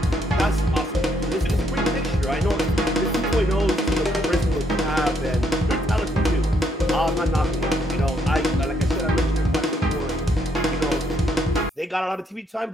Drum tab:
RD |x---x---x---x---x---x-x---x-x-x-|x---x---x---x---x---x---x---x-x-|x---x---x---x---x-x-xxx-x-x-x-x-|x---x---x---x-x-x---x---x---x---|
SD |--o-----o-------o---o-o---o-o---|--o---o-o-o-o-----o---o-o---o-o-|o-o-o-o-o-----o-o-o-ooo-o-o-o-o-|--o---o-o-o-o-o---o---o-o---o---|
BD |o-----o-------o-----------------|o-------------o-----o-----o-----|--------------------------------|o-------------------o-----o-----|

RD |x---x---x---x---x---x-x---x-x-x-|x---x---x---x---x---x---x---x---|x---x---x---x---x-x-x---x---x-x-|x---x---x---x-x-x---x---x---x---|
SD |--o-----o-------o---o-o---o-o---|--o---o-o-o-o-----o---o-o-------|--o-----o-------o-o-o-----o-o---|--o---o-o-o-o-o---o---o-o---o---|
BD |o-----o-------o-----------------|o-------------o-----o-----o-----|o-----o-------o-------o---------|o-------------------o-----o-----|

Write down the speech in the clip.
that's awesome too. It's, it's a great mixture. I know the 2.0s, you know, charisma what they have, and they're talented too. I'm not knocking them. You know, I like I said, I mentioned it probably before. You know, they got a lot of TV time.